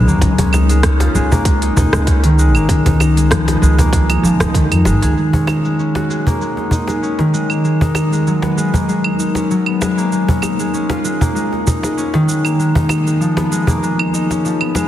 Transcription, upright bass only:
0.08 D#2
0.22 C#2
0.39 C#2
1.15 C#2
1.76 C#2
1.93 C#2
2.55 G#1
2.69 C#2
2.86 C#2
3.62 C#2
4.23 C#2
4.40 C#2
4.71 F2
4.85 G#1
5.02 C#2

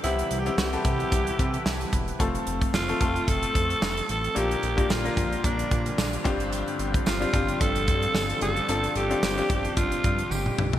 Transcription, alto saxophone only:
0.04 E4
0.40 G4
0.58 G4
2.75 F4
3.29 A4
4.11 A4
4.38 G4
4.92 F4
5.46 D4
7.06 F4
7.61 A4
8.42 A4
8.97 G4
9.77 F4
10.32 G4

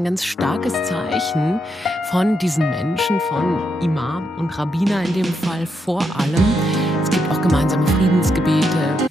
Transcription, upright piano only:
Already playing: G#2 D#3 C4
0.38 F#2 F#3 A#3
0.74 D#5
1.12 F#5
1.85 F5
2.61 D#5
2.98 A#4
3.36 F2 D#3 A#3
6.38 G#2
6.56 D#3
6.74 C4
6.94 D#4
7.13 F#4
7.32 D#4
7.52 C4
7.70 D#3
7.88 G#2
8.07 D#3
8.26 C4
8.45 D#4
8.63 F#4
8.82 D#4
9.01 C4

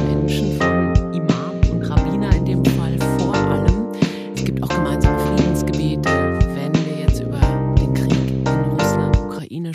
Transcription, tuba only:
Already playing: D2
0.61 F2
1.63 A#1
1.97 C2
3.33 G1
4.36 C2
4.70 D2
6.06 F2
7.08 A#1
7.42 C2
8.79 G1

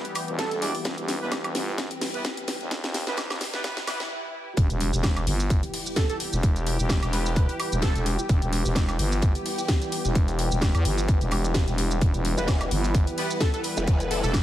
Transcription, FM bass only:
0.28 E1
0.51 E1
0.85 E1
0.98 E1
1.21 E1
1.55 G1
2.61 E1
3.07 E1
3.30 E1
4.57 E1
4.70 E1
4.93 E1
5.27 G1
6.33 E1
6.79 E1
7.03 E1
7.72 E1
7.95 E1
8.29 E1
8.42 E1
8.65 E1
8.99 G1
10.05 E1
10.52 E1
10.75 E2
10.85 G1
11.21 E1
11.68 E1
12.02 E1
12.14 E1
12.71 G1
14.24 E1

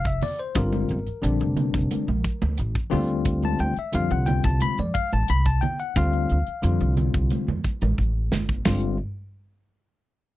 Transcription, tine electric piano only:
0.07 E5
0.23 D5
0.39 C5
0.55 D3 G3 C4 F4 A#4
1.22 D3 G3 C4 D4
2.90 D3 G3 C4 F4
3.45 A5
3.60 G5
3.79 E5
3.92 D3 G3 C4 F4 F5
4.12 F#5
4.26 G5
4.45 A5
4.62 B5
4.80 D5
4.94 F5
5.13 A5
5.30 B5
5.46 A5
5.61 G5
5.80 F#5
5.96 D3 G3 C4 F4 F5
6.62 D3 G3 C4 F4
8.65 D3 G3 C4 F4

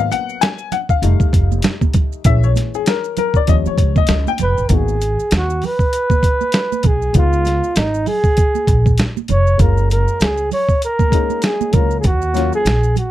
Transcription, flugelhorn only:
4.42 B4
4.68 A#4
4.75 G#4
5.36 F#4
5.65 B4
6.86 G#4
7.17 F4
7.77 D#4
8.08 G#4
9.30 C#5
9.61 A#4
9.92 A#4
10.22 G#4
10.53 C#5
10.85 A#4
11.45 G#4
11.74 A#4
12.00 G#4
12.06 F#4
12.55 G#4
12.98 F#4

